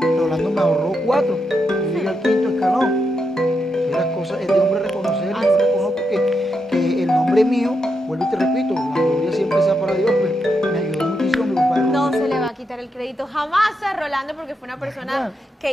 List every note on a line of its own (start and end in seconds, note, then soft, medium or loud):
0.00 0.39 E3 medium
0.00 0.58 E4 medium
0.00 0.59 B4 medium
0.00 0.21 A5 medium
0.39 0.95 A4 medium
0.57 0.95 E3 medium
0.57 0.96 D5 medium
0.94 1.14 C5 medium
1.13 1.51 G3 medium
1.13 1.51 B4 medium
1.51 1.70 A4 medium
1.51 2.07 D5 medium
1.69 2.06 G3 medium
1.69 2.27 G4 medium
2.06 2.44 E5 medium
2.24 2.62 C4 medium
2.24 2.77 A4 medium
2.24 2.81 C5 medium
2.62 3.18 F#5 medium
2.81 3.18 C4 medium
2.81 3.39 G4 medium
3.18 3.55 E5 medium
3.37 3.74 E3 medium
3.37 3.94 B4 medium
3.74 4.30 B4 medium
3.93 4.30 E3 medium
3.93 4.51 E5 medium
4.30 4.67 C5 medium
4.49 4.86 G3 medium
4.49 5.04 G4 medium
4.49 5.06 D5 medium
4.86 5.42 C5 medium
5.04 5.42 G3 medium
5.04 5.43 E5 medium
5.41 5.58 B4 medium
5.41 6.00 D5 medium
5.59 5.97 B4 medium
5.97 6.15 B4 medium
5.97 6.53 D5 medium
6.16 6.53 G3 medium
6.16 6.74 B4 medium
6.53 6.90 E5 medium
6.72 7.09 C4 medium
6.72 7.28 C5 medium
6.72 7.12 C5 medium
7.09 7.65 F#5 medium
7.28 7.65 C4 medium
7.65 7.82 E5 medium
7.83 8.21 E5 medium
8.21 8.77 G5 medium
8.40 8.77 C4 medium
8.40 8.98 E5 medium
8.76 9.14 A5 medium
8.95 9.33 E3 medium
8.95 9.51 E4 medium
8.95 9.54 B4 medium
9.33 9.89 A4 medium
9.51 9.88 E3 medium
9.51 9.90 D5 medium
9.88 10.26 G4 medium
9.88 9.97 C5 medium
10.07 10.45 G3 medium
10.07 10.46 B4 medium
10.44 10.64 A4 medium
10.44 11.01 D5 medium
10.63 11.01 G3 medium
10.63 11.02 G4 medium
11.00 11.77 E4 medium
11.00 11.38 E5 medium
11.20 11.57 C4 medium
11.20 11.76 C5 medium
11.57 12.13 F#5 medium
11.76 12.13 C4 medium
11.76 12.14 G4 medium
12.13 12.21 A4 medium
12.13 12.48 E5 medium
12.32 12.48 E3 medium
12.32 12.48 G4 medium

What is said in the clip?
Rolando me ahorró cuatro. Yo llegué al quinto escalón. Entonces las cosas es de hombre reconocer y Así yo es. reconozco que, que el nombre mío, vuelvo y te repito, la gloria siempre sea para Dios, pero me ayudó muchísimo mi compadre Rolando. No Ochoa. se le va a quitar el crédito jamás a Rolando porque fue una persona que